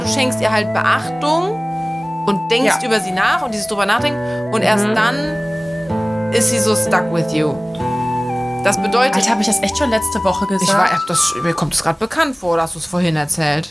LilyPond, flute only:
\new Staff \with { instrumentName = "Flute" } { \time 4/4 \key a \dorian \tempo 4 = 62 e''4 fis''8 g''8 a''8 g''8 fis''8 e''8 | d''8 e''8 d''4 c''4. r8 | a''8 g''4. b''4 e'''8 d'''8 | }